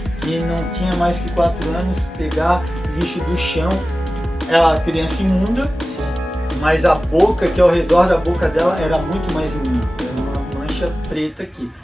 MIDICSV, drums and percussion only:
0, 0, Header, 1, 2, 480
1, 0, Start_track
1, 0, Tempo, 348837
1, 797, Time_signature, 4, 2, 24, 8
1, 15311, End_track
2, 0, Start_track
2, 0, Title_t, "Drums"
2, 77, Note_on_c, 9, 36, 114
2, 77, Note_on_c, 9, 42, 67
2, 214, Note_off_c, 9, 36, 0
2, 214, Note_off_c, 9, 42, 0
2, 316, Note_on_c, 9, 38, 127
2, 316, Note_on_c, 9, 42, 94
2, 454, Note_off_c, 9, 38, 0
2, 454, Note_off_c, 9, 42, 0
2, 556, Note_on_c, 9, 42, 67
2, 694, Note_off_c, 9, 42, 0
2, 796, Note_on_c, 9, 42, 88
2, 934, Note_off_c, 9, 42, 0
2, 1036, Note_on_c, 9, 42, 64
2, 1174, Note_off_c, 9, 42, 0
2, 1277, Note_on_c, 9, 38, 125
2, 1277, Note_on_c, 9, 42, 91
2, 1403, Note_on_c, 9, 40, 34
2, 1414, Note_off_c, 9, 38, 0
2, 1414, Note_off_c, 9, 42, 0
2, 1517, Note_on_c, 9, 42, 62
2, 1540, Note_off_c, 9, 40, 0
2, 1654, Note_off_c, 9, 42, 0
2, 1757, Note_on_c, 9, 40, 37
2, 1757, Note_on_c, 9, 42, 90
2, 1884, Note_off_c, 9, 40, 0
2, 1884, Note_on_c, 9, 40, 38
2, 1894, Note_off_c, 9, 42, 0
2, 1996, Note_on_c, 9, 42, 66
2, 1997, Note_on_c, 9, 36, 111
2, 2021, Note_off_c, 9, 40, 0
2, 2134, Note_off_c, 9, 42, 0
2, 2135, Note_off_c, 9, 36, 0
2, 2237, Note_on_c, 9, 38, 127
2, 2237, Note_on_c, 9, 42, 92
2, 2375, Note_off_c, 9, 38, 0
2, 2375, Note_off_c, 9, 42, 0
2, 2477, Note_on_c, 9, 40, 36
2, 2477, Note_on_c, 9, 42, 65
2, 2615, Note_off_c, 9, 40, 0
2, 2615, Note_off_c, 9, 42, 0
2, 2717, Note_on_c, 9, 36, 127
2, 2717, Note_on_c, 9, 42, 89
2, 2854, Note_off_c, 9, 36, 0
2, 2854, Note_off_c, 9, 42, 0
2, 2956, Note_on_c, 9, 36, 60
2, 2957, Note_on_c, 9, 42, 67
2, 3094, Note_off_c, 9, 36, 0
2, 3094, Note_off_c, 9, 42, 0
2, 3196, Note_on_c, 9, 38, 123
2, 3196, Note_on_c, 9, 42, 92
2, 3333, Note_off_c, 9, 38, 0
2, 3333, Note_off_c, 9, 42, 0
2, 3436, Note_on_c, 9, 42, 63
2, 3573, Note_off_c, 9, 42, 0
2, 3675, Note_on_c, 9, 42, 88
2, 3802, Note_on_c, 9, 40, 35
2, 3813, Note_off_c, 9, 42, 0
2, 3916, Note_on_c, 9, 36, 106
2, 3916, Note_on_c, 9, 42, 65
2, 3940, Note_off_c, 9, 40, 0
2, 4053, Note_off_c, 9, 36, 0
2, 4053, Note_off_c, 9, 42, 0
2, 4156, Note_on_c, 9, 38, 126
2, 4156, Note_on_c, 9, 42, 94
2, 4294, Note_off_c, 9, 38, 0
2, 4294, Note_off_c, 9, 42, 0
2, 4395, Note_on_c, 9, 42, 65
2, 4533, Note_off_c, 9, 42, 0
2, 4635, Note_on_c, 9, 42, 96
2, 4773, Note_off_c, 9, 42, 0
2, 4875, Note_on_c, 9, 42, 68
2, 5013, Note_off_c, 9, 42, 0
2, 5115, Note_on_c, 9, 38, 117
2, 5115, Note_on_c, 9, 42, 94
2, 5242, Note_on_c, 9, 40, 32
2, 5253, Note_off_c, 9, 38, 0
2, 5253, Note_off_c, 9, 42, 0
2, 5355, Note_on_c, 9, 42, 65
2, 5380, Note_off_c, 9, 40, 0
2, 5493, Note_off_c, 9, 42, 0
2, 5596, Note_on_c, 9, 40, 36
2, 5596, Note_on_c, 9, 42, 95
2, 5722, Note_off_c, 9, 40, 0
2, 5722, Note_on_c, 9, 40, 35
2, 5733, Note_off_c, 9, 42, 0
2, 5835, Note_on_c, 9, 36, 107
2, 5836, Note_on_c, 9, 42, 69
2, 5860, Note_off_c, 9, 40, 0
2, 5973, Note_off_c, 9, 36, 0
2, 5973, Note_off_c, 9, 42, 0
2, 6076, Note_on_c, 9, 38, 118
2, 6076, Note_on_c, 9, 42, 96
2, 6213, Note_off_c, 9, 38, 0
2, 6213, Note_off_c, 9, 42, 0
2, 6315, Note_on_c, 9, 40, 35
2, 6315, Note_on_c, 9, 42, 69
2, 6452, Note_off_c, 9, 40, 0
2, 6452, Note_off_c, 9, 42, 0
2, 6555, Note_on_c, 9, 42, 94
2, 6556, Note_on_c, 9, 36, 118
2, 6693, Note_off_c, 9, 42, 0
2, 6694, Note_off_c, 9, 36, 0
2, 6796, Note_on_c, 9, 36, 59
2, 6796, Note_on_c, 9, 42, 68
2, 6934, Note_off_c, 9, 36, 0
2, 6934, Note_off_c, 9, 42, 0
2, 7036, Note_on_c, 9, 38, 116
2, 7036, Note_on_c, 9, 42, 98
2, 7174, Note_off_c, 9, 38, 0
2, 7174, Note_off_c, 9, 42, 0
2, 7276, Note_on_c, 9, 42, 67
2, 7413, Note_off_c, 9, 42, 0
2, 7516, Note_on_c, 9, 42, 97
2, 7643, Note_on_c, 9, 40, 37
2, 7654, Note_off_c, 9, 42, 0
2, 7757, Note_on_c, 9, 36, 102
2, 7757, Note_on_c, 9, 42, 71
2, 7780, Note_off_c, 9, 40, 0
2, 7894, Note_off_c, 9, 42, 0
2, 7895, Note_off_c, 9, 36, 0
2, 7996, Note_on_c, 9, 38, 118
2, 7996, Note_on_c, 9, 42, 97
2, 8134, Note_off_c, 9, 38, 0
2, 8134, Note_off_c, 9, 42, 0
2, 8237, Note_on_c, 9, 42, 72
2, 8375, Note_off_c, 9, 42, 0
2, 8477, Note_on_c, 9, 42, 98
2, 8614, Note_off_c, 9, 42, 0
2, 8717, Note_on_c, 9, 42, 68
2, 8855, Note_off_c, 9, 42, 0
2, 8958, Note_on_c, 9, 38, 122
2, 8958, Note_on_c, 9, 42, 98
2, 9084, Note_on_c, 9, 40, 33
2, 9096, Note_off_c, 9, 38, 0
2, 9096, Note_off_c, 9, 42, 0
2, 9197, Note_on_c, 9, 42, 69
2, 9221, Note_off_c, 9, 40, 0
2, 9335, Note_off_c, 9, 42, 0
2, 9437, Note_on_c, 9, 40, 37
2, 9437, Note_on_c, 9, 42, 103
2, 9563, Note_off_c, 9, 40, 0
2, 9563, Note_on_c, 9, 40, 38
2, 9574, Note_off_c, 9, 42, 0
2, 9677, Note_on_c, 9, 36, 103
2, 9677, Note_on_c, 9, 42, 71
2, 9701, Note_off_c, 9, 40, 0
2, 9815, Note_off_c, 9, 36, 0
2, 9815, Note_off_c, 9, 42, 0
2, 9916, Note_on_c, 9, 38, 115
2, 9916, Note_on_c, 9, 42, 104
2, 10044, Note_on_c, 9, 36, 58
2, 10054, Note_off_c, 9, 38, 0
2, 10054, Note_off_c, 9, 42, 0
2, 10157, Note_on_c, 9, 42, 74
2, 10181, Note_off_c, 9, 36, 0
2, 10283, Note_on_c, 9, 38, 80
2, 10294, Note_off_c, 9, 42, 0
2, 10396, Note_on_c, 9, 42, 97
2, 10396, Note_on_c, 9, 49, 77
2, 10396, Note_on_c, 9, 51, 76
2, 10397, Note_on_c, 9, 36, 122
2, 10421, Note_off_c, 9, 38, 0
2, 10534, Note_off_c, 9, 42, 0
2, 10534, Note_off_c, 9, 49, 0
2, 10534, Note_off_c, 9, 51, 0
2, 10535, Note_off_c, 9, 36, 0
2, 10636, Note_on_c, 9, 42, 72
2, 10636, Note_on_c, 9, 51, 54
2, 10637, Note_on_c, 9, 36, 64
2, 10774, Note_off_c, 9, 36, 0
2, 10774, Note_off_c, 9, 42, 0
2, 10774, Note_off_c, 9, 51, 0
2, 10875, Note_on_c, 9, 38, 125
2, 10875, Note_on_c, 9, 42, 101
2, 10875, Note_on_c, 9, 51, 77
2, 11013, Note_off_c, 9, 38, 0
2, 11013, Note_off_c, 9, 42, 0
2, 11013, Note_off_c, 9, 51, 0
2, 11115, Note_on_c, 9, 42, 69
2, 11115, Note_on_c, 9, 51, 51
2, 11253, Note_off_c, 9, 42, 0
2, 11253, Note_off_c, 9, 51, 0
2, 11355, Note_on_c, 9, 42, 99
2, 11355, Note_on_c, 9, 51, 72
2, 11363, Note_on_c, 9, 63, 74
2, 11482, Note_on_c, 9, 40, 39
2, 11486, Note_off_c, 9, 63, 0
2, 11486, Note_on_c, 9, 63, 72
2, 11493, Note_off_c, 9, 42, 0
2, 11493, Note_off_c, 9, 51, 0
2, 11591, Note_off_c, 9, 63, 0
2, 11591, Note_on_c, 9, 63, 90
2, 11596, Note_on_c, 9, 36, 109
2, 11596, Note_on_c, 9, 42, 69
2, 11596, Note_on_c, 9, 51, 54
2, 11620, Note_off_c, 9, 40, 0
2, 11728, Note_off_c, 9, 63, 0
2, 11734, Note_off_c, 9, 36, 0
2, 11734, Note_off_c, 9, 42, 0
2, 11734, Note_off_c, 9, 51, 0
2, 11836, Note_on_c, 9, 38, 125
2, 11836, Note_on_c, 9, 42, 103
2, 11836, Note_on_c, 9, 51, 79
2, 11974, Note_off_c, 9, 38, 0
2, 11974, Note_off_c, 9, 42, 0
2, 11974, Note_off_c, 9, 51, 0
2, 12077, Note_on_c, 9, 42, 72
2, 12077, Note_on_c, 9, 51, 54
2, 12214, Note_off_c, 9, 42, 0
2, 12214, Note_off_c, 9, 51, 0
2, 12316, Note_on_c, 9, 42, 97
2, 12316, Note_on_c, 9, 51, 72
2, 12453, Note_off_c, 9, 42, 0
2, 12453, Note_off_c, 9, 51, 0
2, 12556, Note_on_c, 9, 42, 66
2, 12556, Note_on_c, 9, 51, 51
2, 12693, Note_off_c, 9, 42, 0
2, 12693, Note_off_c, 9, 51, 0
2, 12797, Note_on_c, 9, 38, 127
2, 12797, Note_on_c, 9, 42, 99
2, 12797, Note_on_c, 9, 51, 74
2, 12924, Note_on_c, 9, 40, 36
2, 12934, Note_off_c, 9, 38, 0
2, 12934, Note_off_c, 9, 42, 0
2, 12934, Note_off_c, 9, 51, 0
2, 13037, Note_on_c, 9, 42, 67
2, 13037, Note_on_c, 9, 51, 50
2, 13042, Note_on_c, 9, 60, 59
2, 13061, Note_off_c, 9, 40, 0
2, 13175, Note_off_c, 9, 42, 0
2, 13175, Note_off_c, 9, 51, 0
2, 13180, Note_off_c, 9, 60, 0
2, 13277, Note_on_c, 9, 40, 37
2, 13277, Note_on_c, 9, 42, 93
2, 13277, Note_on_c, 9, 51, 73
2, 13403, Note_on_c, 9, 63, 72
2, 13404, Note_off_c, 9, 40, 0
2, 13404, Note_on_c, 9, 40, 40
2, 13415, Note_off_c, 9, 42, 0
2, 13415, Note_off_c, 9, 51, 0
2, 13517, Note_on_c, 9, 36, 111
2, 13518, Note_on_c, 9, 42, 68
2, 13518, Note_on_c, 9, 51, 55
2, 13541, Note_off_c, 9, 63, 0
2, 13542, Note_off_c, 9, 40, 0
2, 13654, Note_off_c, 9, 36, 0
2, 13655, Note_off_c, 9, 42, 0
2, 13655, Note_off_c, 9, 51, 0
2, 13758, Note_on_c, 9, 38, 127
2, 13758, Note_on_c, 9, 42, 100
2, 13758, Note_on_c, 9, 51, 76
2, 13885, Note_on_c, 9, 63, 69
2, 13896, Note_off_c, 9, 38, 0
2, 13896, Note_off_c, 9, 42, 0
2, 13896, Note_off_c, 9, 51, 0
2, 13998, Note_off_c, 9, 63, 0
2, 13998, Note_on_c, 9, 40, 40
2, 13998, Note_on_c, 9, 42, 72
2, 13998, Note_on_c, 9, 51, 54
2, 13998, Note_on_c, 9, 63, 106
2, 14135, Note_off_c, 9, 40, 0
2, 14135, Note_off_c, 9, 42, 0
2, 14135, Note_off_c, 9, 51, 0
2, 14135, Note_off_c, 9, 63, 0
2, 14237, Note_on_c, 9, 36, 127
2, 14238, Note_on_c, 9, 42, 88
2, 14238, Note_on_c, 9, 51, 70
2, 14375, Note_off_c, 9, 36, 0
2, 14376, Note_off_c, 9, 42, 0
2, 14376, Note_off_c, 9, 51, 0
2, 14477, Note_on_c, 9, 36, 65
2, 14478, Note_on_c, 9, 42, 65
2, 14478, Note_on_c, 9, 51, 50
2, 14615, Note_off_c, 9, 36, 0
2, 14616, Note_off_c, 9, 42, 0
2, 14616, Note_off_c, 9, 51, 0
2, 14717, Note_on_c, 9, 38, 127
2, 14717, Note_on_c, 9, 42, 94
2, 14717, Note_on_c, 9, 51, 76
2, 14855, Note_off_c, 9, 38, 0
2, 14855, Note_off_c, 9, 42, 0
2, 14855, Note_off_c, 9, 51, 0
2, 14958, Note_on_c, 9, 42, 65
2, 14958, Note_on_c, 9, 51, 50
2, 15095, Note_off_c, 9, 42, 0
2, 15095, Note_off_c, 9, 51, 0
2, 15197, Note_on_c, 9, 42, 92
2, 15197, Note_on_c, 9, 51, 69
2, 15200, Note_on_c, 9, 63, 62
2, 15311, Note_off_c, 9, 42, 0
2, 15311, Note_off_c, 9, 51, 0
2, 15311, Note_off_c, 9, 63, 0
2, 15311, End_track
0, 0, End_of_file